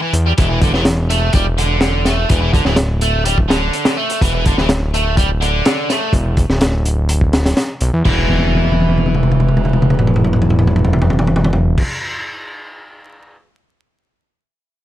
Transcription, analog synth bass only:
0.13 0.33 E2 medium
0.38 1.31 E1 loud
1.34 2.26 E1 medium
2.30 2.62 E1 loud
2.66 3.70 D1 loud
4.22 4.54 E1 loud
4.57 5.62 D1 loud
6.13 6.46 E1 loud
6.49 7.54 D1 loud
7.81 7.91 B1 medium
7.93 8.03 E2 loud
8.05 11.83 E1 loud

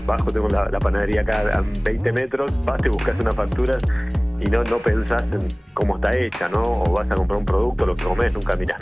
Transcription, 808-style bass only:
0.00 0.18 B1 loud
0.19 0.49 B1 loud
0.50 0.80 D#1 loud
0.81 1.04 A#1 loud
1.02 1.12 C#1 loud
1.13 1.53 D#1 loud
1.54 1.97 D#1 loud
1.96 2.16 A#2 loud
2.48 2.70 D#2 loud
2.69 2.79 F#1 loud
2.79 3.12 G#1 loud
3.10 3.20 G#2 loud
3.21 3.43 F#1 loud
3.42 3.52 B1 loud
3.52 3.74 G#1 loud
3.73 3.83 F#1 loud
3.83 4.06 A#1 loud
4.04 4.14 B1 loud
4.15 4.45 A#1 loud
4.46 4.66 A#1 loud
4.88 5.31 A#1 loud
5.29 5.41 A#2 medium
5.40 5.50 A#1 loud
5.81 6.14 B1 loud
6.13 6.22 F#2 loud
6.54 6.84 B1 loud
6.85 7.15 B1 loud
7.17 7.47 D#1 loud
7.48 7.70 A#1 loud
7.69 7.79 C#1 loud
7.79 8.19 D#1 loud
8.21 8.64 D#1 loud
8.63 8.68 A#2 medium

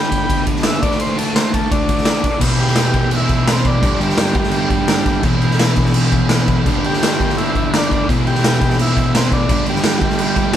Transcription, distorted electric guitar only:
0.00 0.80 G2 medium
0.00 0.80 D3 loud
0.00 0.82 G3 loud
0.82 2.23 D3 loud
0.82 2.23 A3 medium
0.82 2.24 D4 loud
2.40 3.81 E2 medium
2.40 3.82 B2 loud
2.40 3.83 E3 loud
3.82 5.22 G2 medium
3.82 5.24 D3 medium
3.82 5.24 G3 loud
5.22 6.64 E2 loud
5.22 6.65 B2 loud
5.22 6.66 E3 loud
6.66 8.07 G2 medium
6.66 8.07 D3 medium
6.66 8.08 G3 loud
8.08 9.48 E2 loud
8.08 9.49 B2 loud
8.08 9.50 E3 loud
9.49 10.56 G2 loud
9.49 10.56 D3 loud
9.49 10.56 G3 loud

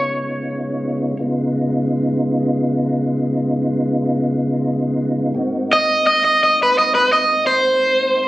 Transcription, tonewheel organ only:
0.00 1.14 C#3 medium
0.00 1.15 G#3 medium
0.00 1.14 B3 medium
0.00 1.14 D#4 medium
0.00 1.14 F4 medium
1.19 5.32 C#3 medium
1.19 5.32 G#3 medium
1.19 5.32 B3 medium
1.19 5.33 D#4 medium
1.19 5.32 F4 medium
5.34 8.27 G#2 medium
5.34 8.27 A#3 medium
5.34 8.27 C4 medium
5.34 8.27 D#4 medium
5.34 8.27 F#4 medium

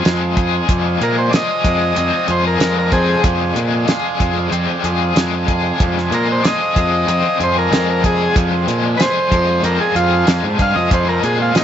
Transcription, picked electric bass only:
0.05 0.59 F2 medium
0.69 0.96 F2 medium
1.01 1.28 A#2 medium
1.65 1.92 F2 medium
1.97 2.10 F2 medium
2.28 2.56 F2 medium
2.60 3.14 F2 medium
3.24 3.51 F2 medium
3.56 3.83 A#2 loud
4.20 4.47 F2 medium
4.51 4.65 F2 medium
4.84 5.11 F2 medium
5.16 5.70 F2 medium
5.80 6.07 F2 medium
6.11 6.39 A#2 loud
6.76 7.03 F2 loud
7.07 7.21 F2 medium
7.40 7.67 F2 medium
7.71 8.26 F2 medium
8.36 8.63 F2 medium
8.67 8.95 A#2 loud
9.31 9.59 F2 medium
9.63 9.77 F2 loud
9.95 10.23 F2 medium
10.27 10.41 F2 medium
10.44 10.58 G#2 medium
10.59 10.74 G2 medium
10.75 10.90 F2 medium
10.91 11.18 F2 medium
11.23 11.51 A#2 loud

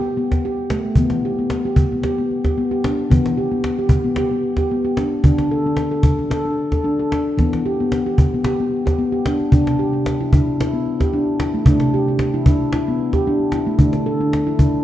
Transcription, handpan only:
0.00 0.93 C4 medium
0.00 0.17 G4 medium
0.17 0.44 B3 medium
0.45 0.71 G4 medium
0.71 0.97 A3 medium
0.96 3.06 E3 medium
0.96 1.24 B3 medium
1.25 1.38 G4 medium
1.39 1.65 B3 medium
1.65 1.92 G4 medium
1.92 2.04 B3 medium
2.04 2.18 G4 medium
2.18 2.45 B3 medium
2.45 2.57 G4 medium
2.58 2.71 B3 medium
2.71 2.84 G4 medium
2.84 3.11 D4 medium
3.10 5.20 E3 medium
3.10 3.37 B3 medium
3.38 3.51 G4 medium
3.52 3.78 B3 medium
3.79 4.05 G4 medium
4.04 4.17 B3 medium
4.18 4.32 G4 medium
4.31 4.58 B3 medium
4.58 4.71 G4 medium
4.71 4.85 B3 medium
4.85 4.97 G4 medium
4.98 5.24 D4 medium
5.24 7.34 D3 medium
5.24 5.51 D4 medium
5.51 5.65 A4 medium
5.66 5.92 D4 medium
5.91 6.18 A4 medium
6.19 6.31 D4 medium
6.31 6.45 A4 medium
6.45 6.72 D4 medium
6.72 6.85 A4 medium
6.84 6.98 D4 medium
6.99 7.12 A4 medium
7.12 7.38 D4 medium
7.37 9.48 E3 medium
7.37 7.65 B3 medium
7.66 7.79 G4 medium
7.80 8.06 B3 medium
8.06 8.33 G4 medium
8.34 8.46 B3 medium
8.46 8.59 G4 medium
8.60 8.86 B3 medium
8.86 8.98 G4 medium
8.99 9.12 B3 medium
9.12 9.25 G4 medium
9.26 9.52 D4 medium
9.52 11.62 C3 medium
9.52 9.79 D4 medium
9.79 9.93 G4 medium
9.93 10.20 D4 medium
10.21 10.33 E4 medium
10.34 10.60 D4 medium
10.61 10.74 E4 medium
10.73 11.00 B3 medium
11.00 11.13 G4 medium
11.14 11.40 D4 medium
11.40 11.54 E4 medium
11.54 11.66 A3 medium
11.65 13.75 C3 medium
11.65 11.93 D4 medium
11.94 12.07 G4 medium
12.08 12.34 D4 medium
12.34 12.46 E4 medium
12.47 12.73 D4 medium
12.74 12.87 E4 medium
12.88 13.14 B3 medium
13.14 13.26 G4 medium
13.27 13.53 D4 medium
13.54 13.67 E4 medium
13.67 13.79 A3 medium
13.79 14.84 D3 medium
13.79 14.06 D4 medium
14.06 14.20 A4 medium
14.20 14.47 D4 medium
14.47 14.60 E4 medium
14.60 14.84 D4 medium

